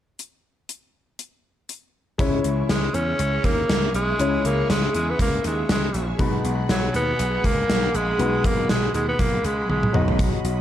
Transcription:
0.19 closed hi-hat
0.69 closed hi-hat
1.19 closed hi-hat
1.69 closed hi-hat
2.18 C#2 C#3 G#3 C#4 E4 G#4 C#5 E5 C#6, kick, closed hi-hat
2.44 C#2, closed hi-hat
2.69 C#2 G#3, snare, closed hi-hat
2.94 E2 C#4, closed hi-hat
3.19 C#2, closed hi-hat
3.44 D#2 A#3, kick, closed hi-hat
3.69 C#2, snare, closed hi-hat
3.94 B1 G#3, closed hi-hat
4.18 C#2 C#3 G#3 C#4 E4 C#5, closed hi-hat
4.44 C#2 A#3, closed hi-hat
4.69 C#2 G#3, snare, closed hi-hat
4.94 E2 G#3, closed hi-hat
5.10 B3
5.19 C#2 A#3, kick, closed hi-hat
5.44 D#2 G#3, closed hi-hat
5.69 C#2 G#3, snare, closed hi-hat
5.94 A#1, closed hi-hat
6.18 B1 B2 G#3 D#4 F#4 G#4 F#5 B5, kick, closed hi-hat
6.44 B1, closed hi-hat
6.69 B1 F#3, snare, closed hi-hat
6.94 D#2 B3, closed hi-hat
7.19 B1, closed hi-hat
7.44 C#2 A#3, kick, closed hi-hat
7.69 B1, snare, closed hi-hat
7.94 A#1 G#3, closed hi-hat
8.18 B1 B2 G#3 D#4 F#4 B4, closed hi-hat
8.44 B1 A#3, kick, closed hi-hat
8.69 B1 G#3, snare, closed hi-hat
8.94 D#2 G#3, closed hi-hat
9.09 B3
9.19 B1 A#3, kick, closed hi-hat
9.44 C#2 G#3, closed hi-hat
9.69 B1 G#3, high tom
9.83 mid tom
9.93 B1 B2 F#3 D#4 F#4 D#5, mid tom
10.08 floor tom
10.19 kick, closed hi-hat
10.44 B1, closed hi-hat

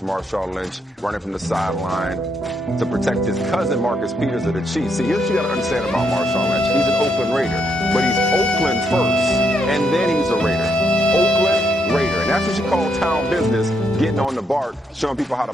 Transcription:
1.42 E2
1.68 B4
1.92 E4
2.17 B4
2.42 E4
2.67 B2
2.91 G3
3.15 B4
3.40 E4
3.64 B4
3.91 E4
4.18 B2
4.43 E2
4.80 G3 B4
5.18 B4
5.57 E4
5.95 B2 E5
6.33 G3
6.69 B4
7.07 E4
7.43 E2 F#5
7.80 G3
8.17 B4
8.54 E4
8.89 B2 E5
9.28 G3
9.63 B4
10.02 E4
10.40 E2 E5
10.80 G3
11.15 C5
11.52 E4
11.90 E2 D5
12.27 G3
12.63 C4 B4
13.03 E4
13.39 A2 A4
13.79 G3
14.17 G4 C5

